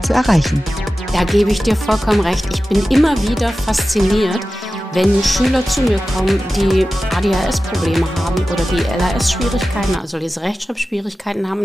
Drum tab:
CC |----------------|----------------|----------------|x---------------|
HH |xxoxxxoxxxoxxxox|xxoxxxoxxxoxxxox|xxoxxxox--------|xxoxxxoxxxoxxxox|
CP |-x--x-------x---|----x-------x---|-x--x-----------|----x-------x---|
SD |-r-r--r-r-r--r-r|-r--r-r-r--r-r-r|--r-r-r---------|r----r-----r----|
BD |o---o---o---o---|o---o---o---o---|o---o-----------|o---o---o---o---|

CC |----------------|----------------|
HH |xxoxxxoxxxoxxxox|xxoxxxoxxxoxxxox|
CP |----x-------x---|----x-------x---|
SD |r-----r----r----|-r----r-----r---|
BD |o---o---o---o---|o---o---o---o---|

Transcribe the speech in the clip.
zu erreichen. Da gebe ich dir vollkommen recht. Ich bin immer wieder fasziniert, wenn Schüler zu mir kommen, die ADHS-Probleme haben oder die LAS-Schwierigkeiten, also diese Rechtschreibschwierigkeiten haben,